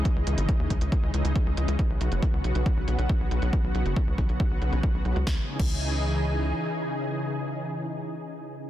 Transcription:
<<
  \new Staff \with { instrumentName = "Analog synth pad" } { \clef bass \time 4/4 \key cis \minor \tempo 4 = 138 <cis e gis dis'>16 <cis e gis dis'>8 <cis e gis dis'>16 <cis e gis dis'>16 <cis e gis dis'>8 <cis e gis dis'>16 <cis e gis dis'>8 <cis e gis dis'>8 <cis e gis dis'>8 <cis e gis dis'>8 | <cis fis b fis'>16 <cis fis b fis'>8 <cis fis b fis'>16 <cis fis b fis'>16 <cis fis b fis'>8 <cis fis b fis'>16 <cis fis b fis'>8 <cis fis b fis'>8 <cis fis b fis'>8 <cis fis b fis'>8 | <cis fis b fis'>16 <cis fis b fis'>8 <cis fis b fis'>16 <cis fis b fis'>16 <cis fis b fis'>8 <cis fis b fis'>16 <cis fis b fis'>8 <cis fis b fis'>8 <cis fis b fis'>8 <cis fis b fis'>8 | <cis e dis' gis'>1~ |
<cis e dis' gis'>1 | }
  \new Staff \with { instrumentName = "Analog synth bass" } { \clef bass \time 4/4 \key cis \minor r16 cis,16 cis,16 gis,,16 r16 dis,16 cis,16 cis,16 r16 cis,16 cis,16 cis,16 r16 cis,16 cis,16 cis,16 | r16 b,,16 b,,16 fis,,16 r16 cis,16 b,,16 b,,16 r16 b,,16 b,,16 b,,16 r16 b,,16 b,,16 b,,16 | r16 b,,16 b,,16 fis,,16 r16 cis,16 b,,16 b,,16 r16 b,,16 b,,16 b,,16 r16 b,,16 b,,16 cis,16 | cis,16 r8 cis,2~ cis,16 r4 |
r1 | }
  \new DrumStaff \with { instrumentName = "Drums" } \drummode { \time 4/4 <hh bd>8 hh16 hh16 <hh bd>8 <hh bd>16 hh16 <hh bd>8 hh16 hh16 <hh bd>8 hh16 hh16 | <hh bd>8 hh16 hh16 <hh bd>8 hh16 hh16 <hh bd>8 hh16 hh16 <hh bd>8 hh16 hh16 | <hh bd>8 hh16 hh16 <hh bd>8 <hh bd>16 hh16 <hh bd>8 hh16 hh16 <hh bd>8 hh16 hh16 | <bd sn>8. <cymc bd>16 r4 r4 r4 |
r4 r4 r4 r4 | }
>>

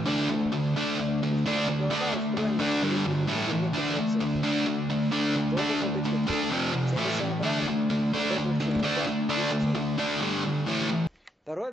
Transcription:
\new Staff \with { instrumentName = "Distorted electric guitar" } { \clef bass \time 4/4 \key d \minor \tempo 4 = 130 <d a d'>8 <d a>8 <d a>8 <d a d'>8 <d a>8 <d a>8 <d a d'>8 <d a>8 | <d a d'>8 <d a>8 <d a>8 <d a d'>8 <g, d g>8 <g, d>8 <a, e a>8 <a, e>8 | <d a d'>8 <d a>8 <d a>8 <d a d'>8 <d a>8 <d a>8 <d a d'>8 <d a>8 | <d a d'>8 <d a>8 <d a>8 <d a d'>8 <f, c f>8 <f, c>8 <a, e a>8 <a, e>8 |
<d a d'>8 <d a>8 <d a>8 <d a d'>8 <d a>8 <d a>8 <d a d'>8 <d a>8 | <d a d'>8 <d a>8 <d a>8 <d a d'>8 <g, d g>8 <g, d>8 <a, e a>8 <a, e>8 | }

